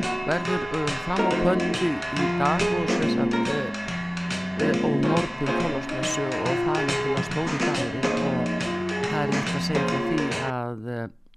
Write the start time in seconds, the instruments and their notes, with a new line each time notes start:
0.02 tonewheel organ G#1, hollow-body jazz guitar F#4, kick, hi-hat pedal, ride
0.31 ride
0.45 tonewheel organ F#1, hollow-body jazz guitar G#4, kick, ride
0.74 ride
0.87 tonewheel organ F1, kick, hi-hat pedal, ride
1.16 tonewheel organ A3 C4 D#4 F4 F#4, hollow-body jazz guitar A#4, ride
1.30 tonewheel organ F2, hollow-body jazz guitar C5, kick, ride
1.59 ride
1.74 tonewheel organ D#2, kick, hi-hat pedal, ride
2.02 ride
2.16 tonewheel organ F2, hollow-body jazz guitar F4, kick, ride
2.45 ride
2.59 tonewheel organ F#2, hollow-body jazz guitar G#4, kick, hi-hat pedal, ride
2.88 tonewheel organ F#2 G#3 A#3 C4 C#4 F4, snare, ride
3.02 tonewheel organ A#2, kick, ride
3.31 hollow-body jazz guitar A#4, ride
3.45 tonewheel organ G#2, hollow-body jazz guitar C#5, kick, hi-hat pedal, ride
3.74 ride
3.88 tonewheel organ F2, kick, ride
4.17 ride
4.30 tonewheel organ F#2, kick, hi-hat pedal, ride
4.59 tonewheel organ G#3 A#3 C4 C#4 F4, ride
4.73 tonewheel organ A#1, kick, ride
5.03 hollow-body jazz guitar A#3 C#4 G#4 C5, ride
5.17 tonewheel organ C2, kick, hi-hat pedal, ride
5.46 hollow-body jazz guitar A#3 C#4 G#4 C5, tonewheel organ F4, ride
5.60 tonewheel organ C#2 C#4, kick, ride
5.89 tonewheel organ D#4, ride
6.03 tonewheel organ A1, kick, hi-hat pedal, ride
6.31 ride
6.45 tonewheel organ A#1, kick, ride
6.50 tonewheel organ F4
6.74 tonewheel organ A#1 G#4, ride
6.88 tonewheel organ C2, kick, hi-hat pedal, ride
7.17 kick, ride
7.31 tonewheel organ C#2, kick, ride
7.46 snare
7.59 tonewheel organ C#2 F4, snare, ride
7.74 tonewheel organ D#2 C#4, kick, hi-hat pedal, ride
8.03 tonewheel organ D#2 D#4, hollow-body jazz guitar A#3 C#4 G#4 C5, snare, ride
8.17 tonewheel organ F2, kick, ride
8.46 ride
8.60 tonewheel organ F#2, kick, hi-hat pedal, ride
8.65 tonewheel organ F4
8.89 tonewheel organ G#4, ride
9.03 tonewheel organ G#2, kick, ride
9.32 snare, ride
9.46 tonewheel organ F2, kick, hi-hat pedal, ride
9.75 hollow-body jazz guitar A#3 C#4 G#4 C5, ride
9.88 tonewheel organ C#2 F4, kick, ride
10.18 tonewheel organ A#4, ride
10.31 tonewheel organ D#2 G#4, kick, hi-hat pedal, ride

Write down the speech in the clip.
verður fram á kvöldu í, dag og sem sagt og morgun þólásmessu og það er náttúrulega stóri dagurinn og það er rétt að segja frá því að